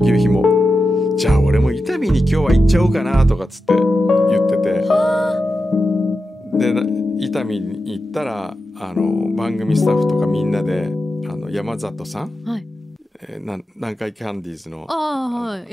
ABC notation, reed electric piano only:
X:1
M:4/4
L:1/8
Q:"Swing 16ths" 1/4=74
K:C#m
V:1 name="Reed electric piano"
G A4 z3 | z B c2 d4- | d6 z2 | [D,G,CFB]8 |]
V:2 name="Reed electric piano"
[F,A,CD]2 z4 [=G,A,E]2 | z [F,G,D] z4 [F,G,D] z | [G,A,CD] z4 z [=G,A,E]2 | z8 |]